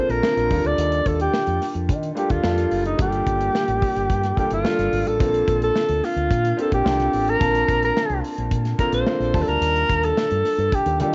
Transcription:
Already playing: A#3 C4 D4 F4 A4 C5
0.09 A#1 A#4, closed hi-hat
0.22 A#3 C4 D4 F4 A#4, snare
0.37 A#1, snare, closed hi-hat
0.50 D#2 G3 A#3 D4 F4 A4, kick, open hi-hat
0.64 D2 D5, closed hi-hat
0.78 D#2, closed hi-hat
0.92 closed hi-hat
1.06 D#2 A4, kick, closed hi-hat
1.20 G4, closed hi-hat
1.33 snare
1.47 F2, closed hi-hat
1.62 snare, open hi-hat
1.75 F2, closed hi-hat
1.89 D#3, kick, closed hi-hat
2.03 closed hi-hat
2.15 G3 A#3 D4 F4 G4 A4, closed hi-hat
2.30 D#2 F4, kick, closed hi-hat
2.43 F2 G3 A#3 D4 F4 A4, snare
2.58 snare, closed hi-hat
2.71 F#1, open hi-hat
2.86 D#4, closed hi-hat
2.98 G1 G3 A#3 D4 F4 A4, kick, closed hi-hat
3.02 G4
3.12 closed hi-hat
3.27 G1, kick, closed hi-hat
3.41 closed hi-hat
3.55 snare
3.68 A1, closed hi-hat
3.82 kick, open hi-hat
3.96 G1, closed hi-hat
4.10 G2, kick, closed hi-hat
4.23 snare, closed hi-hat
4.36 G3 A#3 D4 F4 G4 A4, kick, closed hi-hat
4.51 G1 F4, closed hi-hat
4.64 G3 A#3 D4 F4 A4, snare
4.79 G1, snare, closed hi-hat
4.92 G#1, open hi-hat
5.06 A1 A4, closed hi-hat
5.20 A#1 A#3 C4 D4 F4 A4, kick, closed hi-hat
5.34 closed hi-hat
5.48 A#1, kick, closed hi-hat
5.62 A4, closed hi-hat
5.76 snare
5.89 D2, closed hi-hat
6.04 F4, snare, open hi-hat
6.16 D2, closed hi-hat
6.30 A#2, kick, closed hi-hat
6.45 closed hi-hat
6.57 A#3 C4 D4 F4 G4, closed hi-hat
6.62 A4
6.72 A#1 G4, kick, closed hi-hat
6.84 C2 A#3 C4 D4 F4 A4, snare
7.00 snare, closed hi-hat
7.13 A1, open hi-hat
7.28 A#4, closed hi-hat
7.39 A#1 A#3 C4 D4 F4 A5, kick, closed hi-hat
7.55 closed hi-hat
7.68 A#1, kick, closed hi-hat
7.83 A#4, closed hi-hat
7.97 snare
8.10 C2, closed hi-hat
8.24 open hi-hat
8.38 A#1, closed hi-hat
8.51 A#2, kick, closed hi-hat
8.65 snare, closed hi-hat
8.78 A#3 C4 D4 F4 A4 A#4, kick, closed hi-hat
8.93 A#1 C5, closed hi-hat
9.06 A#3 C4 D4 F4 A4, snare
9.20 A#1, closed hi-hat
9.33 D#2 G3 A#3 D4 F4 A5, kick, open hi-hat
9.43 A4
9.48 D2 A#4, closed hi-hat
9.61 D#2, closed hi-hat
9.76 closed hi-hat
9.89 D#2, kick, closed hi-hat
10.03 A4, closed hi-hat
10.17 snare
10.30 G2, closed hi-hat
10.45 snare, open hi-hat
10.58 G2, closed hi-hat
10.72 G4, kick, closed hi-hat
10.86 D#2, closed hi-hat
11.00 D#3 G3 A#3 D4 F4 G4 A4, closed hi-hat

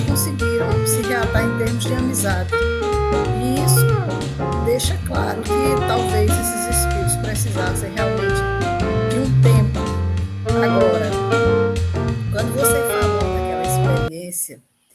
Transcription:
0.08 G2 D3 G3 C4 F4 A#4, ride
0.39 F2 A#4, hi-hat pedal, ride
0.59 C3 F3 A#3 E4 A4
0.67 A2 G#4, ride
0.73 A4
0.92 snare
1.02 G2 G4, hi-hat pedal, ride
1.23 A#4, kick, ride
1.34 A#2 D3 G3 C4 F4 A#4
1.65 A2, hi-hat pedal, ride
1.85 E3 A3 D4 G4 C5, ride
1.97 G2, ride
2.18 snare, ride
2.29 F2, hi-hat pedal, ride
2.49 A#4, ride
2.61 D#2, ride
2.81 G#4, snare
2.92 C#2, hi-hat pedal, ride
3.11 D#3 G#3 C#4 F#4 A#4, snare, ride
3.24 A#1 F#4, ride
3.56 C2 C#3 F#3 C4 F4 G#4, hi-hat pedal, ride
3.76 A#4
3.88 A#1, ride
4.07 D#3 G#3 C#4 F#4 A#4, snare
4.20 C#2, snare, hi-hat pedal, ride
4.39 C#3 F#3 C4 F4 G#4, kick
4.52 D#2, ride
4.71 muted upright bass stroke
4.83 F2, snare, hi-hat pedal, ride
5.03 kick
5.13 F#2 D#3 G#3 C#4 F#4 A#4, ride
5.45 D#2 G#4, hi-hat pedal, ride
5.64 C#3 F#3 C4 F4 G#4, muted upright bass stroke, kick
5.76 F#2 F#4, ride
5.96 snare, ride
6.08 F2 F#4, hi-hat pedal, ride
6.28 F4, snare, ride
6.40 D#2
6.70 C#2, hi-hat pedal, ride
6.91 ride
7.02 A#1
7.23 snare
7.34 G#1, hi-hat pedal, ride
7.46 snare
7.55 E3 D4 G4 A4 A#4, snare, ride
7.66 G1, ride
7.85 muted upright bass stroke
7.97 A#1 A3 A4, hi-hat pedal, ride
8.17 G3 G4, ride
8.29 A1, ride
8.60 G1 F3, snare, hi-hat pedal, ride
8.64 F4
8.80 D3 G3 A3 C4 F4 A4, kick, ride
8.93 A#1
9.11 ride
9.24 C2, hi-hat pedal
9.43 F3 A#3 E4 A4 C5, snare, ride
9.55 D2, ride
9.74 D3 G3 C4 F4 A4, snare, ride
9.86 F2, hi-hat pedal, ride
10.17 G2, ride
10.45 A#2 A3 A4, hi-hat pedal, ride
10.49 A#3 A#4
10.68 F3 A#3 E4 A4 C5
10.79 G2 A3 A4, ride
10.92 snare
11.02 snare
11.09 G3 G4, hi-hat pedal, ride
11.13 A2
11.30 A#3 A#4, snare, ride
11.45 G2 D3 G3 C4 F4 A4
11.76 F2, hi-hat pedal, ride
11.94 C3 F3 A#3 E4 G4, ride
12.07 A2, ride
12.27 kick
12.38 G2 C3 F3 A#3 E4 G4, hi-hat pedal, ride
12.58 A#3, snare, ride
12.62 A#4
12.70 D#2, ride
12.89 G#3 G#4, muted upright bass stroke
13.01 F#2, snare, hi-hat pedal, ride
13.20 F#3 F#4, kick, ride
13.33 D#2
13.64 C2, hi-hat pedal, ride
13.84 D#3 G#3 A#3 C#4 F#4 A#4, ride
13.97 A#1, ride

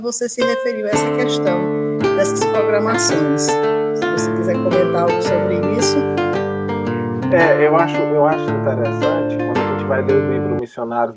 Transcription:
0.42 C5
0.93 D3 A3 C4 A4
1.47 A3
2.00 A2 G4
2.41 A4
2.55 A3
2.94 F4
3.09 D3 G4
3.48 A4
3.63 A3
4.02 F4
4.17 A2
4.54 C4
4.71 E3 G4
5.08 F3 A4
5.25 G2 D3 A#3 D4
5.63 D4
5.79 D3 G4
6.17 F4
6.33 G2 G4
6.69 A#3
6.87 A#2
7.22 C3
7.40 D3 D4 F4 A4
7.79 A4
7.94 D4
8.32 F4
8.48 A2
8.85 F4
9.02 D4 C5
9.39 F4
9.55 G2 D3 A#3 F4 A4
10.09 D3

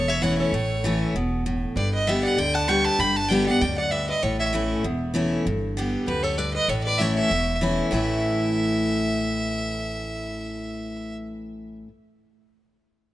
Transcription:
Already playing: E1 E2
0.08 C#5 E5
0.22 E3 A3 C#4 E4 C#5 F#5
0.38 A4 C#5
0.53 A1 A2
0.84 E3 A3 C#4 E4
1.14 E1 B2
1.46 A2
1.76 G1 G2 B4 D5
1.93 B4 D#5
2.07 D3 G3 B3 G4 B4 E5
2.23 D5 F#5
2.37 D2 D3 D5 G5
2.54 F#5 A5
2.68 D3 G3 B3 G4 G5 C#6
2.85 F#5 A5
2.99 G1 G2 G5 B5
3.16 F#5 A5
3.29 D3 G3 B3 G4 D5 G5
3.46 B3 G4 D5 F#5
3.61 D2 F#2 D5 G5
3.78 D5 F#5
3.91 G2 B4 E5
4.09 B4 D#5
4.23 A1 A2 A4 C#5
4.39 C#5 E5
4.53 E3 A3 C#4 E4
4.84 E1 E2
5.14 E3 A3 C#4 E4
5.46 G1 G2
5.77 D3 G3 B3 G4
6.07 D2 F#2 G4 B4
6.23 A4 C#5
6.37 G2 B4 D5
6.54 B4 D#5
6.68 A1 A2 A4 C#5
6.84 B4 D5
6.98 E3 A3 C#4 E4 C#5 E5
7.15 C#5 E5
7.30 E1 E2
7.61 E3 A3 C#4 E4
7.91 A1 A2 E3 A3 C#4 E4 C#5 E5

